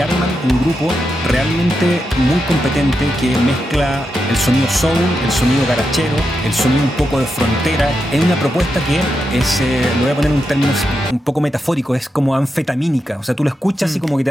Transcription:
0.08 picked electric bass D2, distorted electric guitar D3 A3 D4, snare, crash
0.30 crash
0.49 kick, crash
0.61 snare
0.70 crash
0.89 picked electric bass E2, distorted electric guitar E3 B3 E4, snare, crash
1.09 crash
1.29 picked electric bass A2, distorted electric guitar A3 E4 A4, kick, crash
1.41 snare
1.50 picked electric bass A1, distorted electric guitar A2 E3, crash
1.70 picked electric bass G2, distorted electric guitar G3 D4 G4, snare, crash
1.90 muted distorted electric guitar stroke, muted picked electric bass stroke, crash
2.10 picked electric bass C2, distorted electric guitar C3 G3 C4, kick, crash
2.22 snare
2.31 crash
2.50 distorted electric guitar D3 A3 D4, snare, crash
2.54 picked electric bass D2
2.72 picked electric bass C2, distorted electric guitar C3 G3, crash
2.92 picked electric bass G2, distorted electric guitar G3 D4 G4, kick, crash
3.05 snare
3.14 picked electric bass C2, distorted electric guitar C3 G3, crash
3.34 picked electric bass F2, distorted electric guitar F3 C4 F4, snare, crash
3.55 crash
3.74 kick, crash
3.94 crash
4.14 picked electric bass G2, distorted electric guitar G3 D4 G4, snare, crash
4.34 picked electric bass G2, distorted electric guitar G3 D4 G4, kick, crash
4.54 crash
4.75 picked electric bass F2, distorted electric guitar F3 C4 F4, kick, crash
4.95 snare, crash
5.15 picked electric bass C2, distorted electric guitar C3 G3 C4, high tom
5.28 snare
5.35 picked electric bass A1, distorted electric guitar A2 E3 A3, kick, crash
5.48 snare
5.57 crash
5.75 distorted electric guitar C3 G3 C4, snare, crash
5.80 picked electric bass C2, distorted electric guitar C4
5.98 picked electric bass A1, distorted electric guitar A2 E3, crash
6.17 picked electric bass E2, distorted electric guitar E3 B3 E4, kick, crash
6.38 picked electric bass A1, distorted electric guitar A2 E3, crash
6.58 picked electric bass D2, distorted electric guitar D3 A3 D4, snare, crash
6.79 crash
6.98 kick, crash
7.11 snare
7.20 crash
7.39 picked electric bass E2, distorted electric guitar E3 B3 E4, snare, crash
7.60 crash
7.79 picked electric bass A2, distorted electric guitar A3 E4 A4, kick, crash
7.91 snare
8.00 picked electric bass A1, distorted electric guitar A2 E3, crash
8.20 picked electric bass G2, distorted electric guitar G3 D4 G4, snare, crash
8.40 muted distorted electric guitar stroke, muted overdriven electric guitar stroke, muted picked electric bass stroke, crash
8.60 picked electric bass C2, distorted electric guitar C3 G3 C4, kick, crash
8.72 snare
8.81 crash
9.00 picked electric bass D2, distorted electric guitar D3 A3 D4, snare, crash
9.21 picked electric bass C2, distorted electric guitar C3 G3, crash
9.41 picked electric bass G2, distorted electric guitar G3 D4 G4, kick, crash
9.52 snare
9.61 picked electric bass C2, distorted electric guitar C3 G3, crash
9.82 picked electric bass F2, distorted electric guitar F3 C4 F4, snare, crash
10.03 crash
10.23 kick, crash
10.35 snare
10.43 crash
10.62 picked electric bass G2, distorted electric guitar G3 D4 G4, snare, crash
10.81 picked electric bass G2, distorted electric guitar G3 D4 G4, kick, crash
11.04 snare

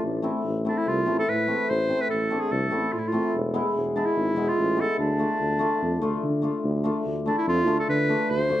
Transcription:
0.03 tuba A1
0.22 hammered dulcimer A3 C4 E4
0.45 tuba A1
0.65 hammered dulcimer A3 C4 E4, clarinet D4
0.78 clarinet E4
0.86 tuba C2, clarinet F4
1.06 tuba A1, hammered dulcimer A3 C4 E4
1.19 clarinet A4
1.29 tuba A2, clarinet B4
1.47 hammered dulcimer A3 C4 E4
1.70 tuba A1, clarinet C5
1.89 hammered dulcimer A3 C4 E4
2.01 clarinet B4
2.10 tuba A1, clarinet A4
2.30 hammered dulcimer A3 C4 D4
2.40 clarinet G#4
2.51 tuba C2, clarinet A4
2.71 tuba A1, hammered dulcimer A3 C4 E4
2.93 tuba A2, clarinet F4
2.99 clarinet E4
3.08 clarinet F4
3.12 hammered dulcimer A3 C4 E4
3.35 tuba E1
3.54 hammered dulcimer G#3 B3 E4
3.75 tuba E1
3.96 hammered dulcimer G#3 B3 E4, clarinet D4
4.06 clarinet E4
4.16 tuba G#1
4.36 tuba E1, hammered dulcimer G#3 B3 E4
4.48 clarinet F4
4.58 tuba A1
4.77 hammered dulcimer G#3 B3 E4, clarinet A4
4.99 tuba D2, clarinet D4
5.19 hammered dulcimer A3 D4 F4
5.40 tuba D2
5.59 hammered dulcimer A3 D4 F4
5.82 tuba F2
6.02 tuba D2, hammered dulcimer A3 D4 F4
6.24 tuba D3
6.42 hammered dulcimer A3 D4 F4
6.64 tuba D2
6.84 hammered dulcimer A3 D4 F4
7.06 tuba D2
7.26 hammered dulcimer A3 D4 E4, clarinet D4
7.38 clarinet E4
7.48 tuba F2, clarinet F4
7.67 tuba D2, hammered dulcimer A3 D4 F4
7.80 clarinet A4
7.89 tuba D3, clarinet B4
8.09 hammered dulcimer A3 D4 F4
8.30 tuba D2, clarinet C5
8.49 hammered dulcimer A3 D4 F4

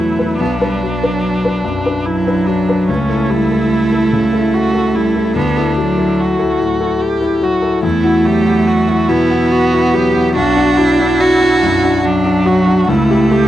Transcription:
Already playing: grand piano B2 F#3 E4 B4, cello A3, viola E4
0.19 grand piano E4 B4
0.39 grand piano B1, cello B3, viola D4
0.61 cello G3, grand piano D4 B4
0.81 cello F#3, grand piano F#3
1.03 grand piano D4 B4
1.45 grand piano D4 B4
1.65 grand piano F#2
1.86 grand piano D4 B4
2.05 cello F#3, viola E4
2.27 grand piano D4 B4
2.47 grand piano F#3, viola D4
2.69 grand piano D4 B4
2.88 grand piano C#2, cello A3, viola C#4
3.09 grand piano E4 A4
3.29 grand piano G3, viola E4
3.51 grand piano E4 A4
3.92 grand piano E4 A4
4.12 grand piano C#3
4.32 grand piano E4 A4
4.54 viola F#4
4.74 grand piano E4 A4
4.95 grand piano G3, viola E4
5.16 grand piano E4 A4
5.35 grand piano D2, cello B3, viola D4
5.57 grand piano E4 A4
5.77 grand piano F#3, cello F#3
5.98 grand piano E4 A4
6.20 viola F#4
6.38 grand piano E4 A4
6.59 grand piano A2
6.80 grand piano E4 A4
7.01 viola G4
7.21 grand piano E4 A4
7.41 grand piano F#3, viola F#4
7.62 grand piano E4 A4
7.83 grand piano E2, cello A3, viola E4
8.04 grand piano E4 F#4
8.25 grand piano F#3, viola G4
8.45 grand piano E4 F#4
8.67 viola F#4
8.87 grand piano E4 F#4
9.09 grand piano B2, cello B3, viola E4
9.30 grand piano E4 F#4
9.52 viola F#4
9.73 grand piano E4 F#4
9.94 grand piano F#3, viola G4
10.15 grand piano E4 F#4
10.35 grand piano B1, cello D4, viola F#4
10.56 grand piano D4 F#4
10.77 grand piano F#3, viola E4
10.99 grand piano D4 F#4
11.20 cello F#4
11.42 grand piano D4 F#4
11.63 grand piano F#2
11.84 grand piano D4 F#4
12.04 cello F#3, viola D4
12.25 grand piano D4 F#4
12.45 grand piano F#3, viola F#4
12.67 grand piano D4 F#4
12.87 grand piano C#2, cello A3, viola E4
13.09 grand piano E4 G4
13.31 grand piano A3, viola G4

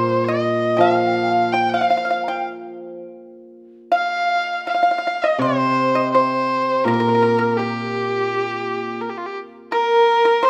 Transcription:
Already playing: hammered dulcimer A#2, pipa C5, erhu C5, xiao C5
0.24 erhu D#5
0.28 pipa D#5, xiao D#5
0.77 hammered dulcimer F3, erhu F5, pipa F5 G5
0.85 xiao F5
0.92 xiao G5
0.99 xiao F5
1.07 xiao G5
1.15 xiao F5
1.23 xiao G5
1.30 xiao F5
1.52 erhu G5, pipa G5, xiao G5
1.70 erhu F5
1.74 xiao F5, pipa F5
1.81 pipa F5
1.90 pipa F5
1.97 pipa F5
2.05 pipa F5
2.10 pipa F5
2.24 xiao A#5
2.28 pipa G5, xiao G5
3.92 pipa F5, erhu F5, xiao F5
4.37 pipa D#5
4.67 pipa F5, xiao F5, erhu F5
4.74 pipa F5
4.83 pipa F5
4.91 pipa F5
4.98 pipa F5
5.07 pipa F5
5.22 erhu D#5, pipa D#5
5.39 hammered dulcimer C3, erhu C5, xiao C5, pipa C5
5.95 pipa D#5
6.13 erhu C5, xiao C5, pipa C5
6.68 xiao C5
6.84 hammered dulcimer A#2, erhu A#4, xiao A#4, pipa A#4
6.94 pipa A#4
7.00 pipa A#4
7.09 pipa A#4
7.15 pipa A#4
7.23 pipa A#4
7.39 pipa A#4
7.57 erhu G4, xiao G4, pipa G4
9.01 erhu A#4
9.10 erhu G4
9.17 erhu F4
9.26 erhu G4
9.72 erhu A#4, pipa A#4, xiao A#4
10.25 pipa A#4
10.43 pipa C5, xiao C5, erhu C5

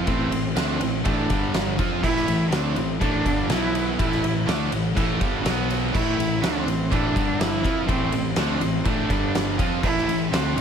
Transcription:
0.05 picked electric bass A1, distorted electric guitar A2 E3 A3, cello C4, kick, ride
0.31 picked electric bass A1, distorted electric guitar A2 E3, ride
0.56 picked electric bass D2, distorted electric guitar D3 A3 D4, cello C4, snare, ride
0.80 picked electric bass A1, distorted electric guitar A2 E3, ride
1.05 picked electric bass A1, distorted electric guitar A2 E3 A3, cello D4, kick, ride
1.30 picked electric bass G1, distorted electric guitar G2 D3 G3, kick, ride
1.54 snare, ride
1.77 picked electric bass F2, distorted electric guitar F3 C4 F4, kick, ride
2.01 picked electric bass A1, distorted electric guitar A2 E3 A3, cello E4, kick, crash
2.16 snare
2.27 picked electric bass A1, distorted electric guitar A2 E3, ride
2.50 picked electric bass D2, distorted electric guitar D3 A3 D4, cello C4, snare, ride
2.76 picked electric bass A1, distorted electric guitar A2 E3, ride
2.99 picked electric bass A1, distorted electric guitar A2 E3 A3, cello D4, kick, ride
3.25 picked electric bass G1, distorted electric guitar G2 D3 G3, kick, ride
3.49 picked electric bass B1, distorted electric guitar B2 F#3 B3, cello E4, snare, ride
3.75 ride
3.98 picked electric bass A1, distorted electric guitar A2 E3 A3, cello E4, kick, ride
4.12 snare
4.23 picked electric bass A1, distorted electric guitar A2 E3, ride
4.47 picked electric bass D2, distorted electric guitar D3 A3 D4, snare, ride
4.71 picked electric bass A1, distorted electric guitar A2 E3, ride
4.95 picked electric bass A1, distorted electric guitar A2 E3 A3, kick, ride
5.20 picked electric bass G1, distorted electric guitar G2 D3 G3, kick, ride
5.44 picked electric bass B1, distorted electric guitar B2 F#3 B3, snare, ride
5.70 ride
5.93 picked electric bass A1, distorted electric guitar A2 E3 A3, cello E4, kick, crash
6.18 picked electric bass A1, distorted electric guitar A2 E3, ride
6.42 picked electric bass D2, distorted electric guitar D3 A3 D4, cello C4, snare, ride
6.66 picked electric bass A1, distorted electric guitar A2 E3, ride
6.90 picked electric bass A1, distorted electric guitar A2 E3 A3, cello D4, kick, ride
7.14 picked electric bass G1, distorted electric guitar G2 D3 G3, kick, ride
7.40 cello E4, snare, ride
7.62 picked electric bass F2, distorted electric guitar F3 C4 F4, kick, ride
7.86 picked electric bass A1, distorted electric guitar A2 E3 A3, cello C4, kick, ride
8.12 picked electric bass A1, distorted electric guitar A2 E3, ride
8.36 picked electric bass D2, distorted electric guitar D3 A3 D4, cello C4, snare, ride
8.59 picked electric bass A1, distorted electric guitar A2 E3, ride
8.85 picked electric bass A1, distorted electric guitar A2 E3 A3, cello D4, kick, ride
9.09 picked electric bass G1, distorted electric guitar G2 D3 G3, kick, ride
9.35 snare, ride
9.58 picked electric bass F2, distorted electric guitar F3 C4 F4, kick, ride
9.83 picked electric bass A1, distorted electric guitar A2 E3 A3, cello E4, kick, crash
9.97 snare
10.07 picked electric bass A1, distorted electric guitar A2 E3, ride
10.31 picked electric bass D2, distorted electric guitar D3 A3 D4, cello C4, snare, ride
10.55 picked electric bass A1, distorted electric guitar A2 E3

